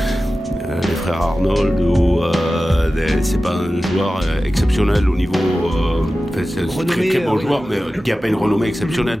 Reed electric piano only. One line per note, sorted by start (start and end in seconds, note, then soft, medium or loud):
0.00 1.03 D3 medium
0.00 1.04 A3 medium
0.00 1.05 B3 medium
0.00 1.06 C#4 medium
0.00 1.07 F#4 medium
0.00 3.10 A4 medium
0.00 3.09 D5 medium
1.55 2.91 D3 medium
1.55 1.64 G#3 soft
1.55 2.92 B3 medium
1.60 2.95 A3 medium
1.60 2.93 C#4 medium
1.60 2.94 F#4 medium
3.05 4.41 G3 medium
3.05 4.42 A3 medium
3.05 4.43 B3 medium
3.10 4.43 D4 medium
3.10 4.44 F#4 medium
4.55 5.91 E3 medium
4.55 5.92 G#3 medium
4.55 5.33 B3 medium
4.60 5.34 C#4 medium
4.60 5.33 F#4 medium
5.33 5.53 F#4 medium
5.33 5.53 B4 medium
5.54 5.90 C#4 medium
5.54 5.89 G#4 medium
5.91 6.07 B3 soft
5.91 6.27 E4 medium
6.01 8.25 E3 medium
6.01 8.27 A3 medium
6.08 8.29 B3 medium
6.08 8.31 C#4 medium
6.15 8.32 G#4 medium
8.29 9.06 F3 medium
8.29 9.07 A#3 medium
8.29 9.08 C4 medium
8.35 9.09 D#4 medium
8.35 8.42 F#4 medium
8.43 9.13 G4 medium
9.01 9.15 E3 medium
9.01 9.15 A3 medium
9.08 9.15 B3 medium
9.08 9.15 D4 medium